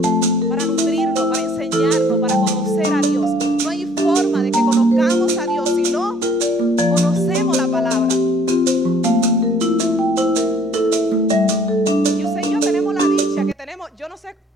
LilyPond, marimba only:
\new Staff \with { instrumentName = "Marimba" } { \time 12/8 \key f \major \tempo 4. = 107 << { <a' a''>4 bes'4. g''4. r8 a'8 c''4 | g''4 a'4. f''4. r8 g'8 bes'4 | bes''4 c''4. a''4. r8 bes'8 d''4 | d''4 g'4. e''4 g'4 f'4. |
f''4 bes'4. g''4 bes'4 a'4. | e''4 a'4. f''4 a'4 g'4. | } \\ { a4 r8 e'4 r8 e'4 r8 e'4 r8 | g4 r8 d'4 r8 d'4 r8 d'4 r8 | bes4 r8 f'4 r8 f'4 r8 f'4 r8 | f4 r8 c'4 r8 c'4 r8 c'4 r8 |
a4 r8 e'4 r8 e'4 r8 e'4 r8 | g4 r8 d'4 r8 d'4 r8 d'4 r8 | } >> }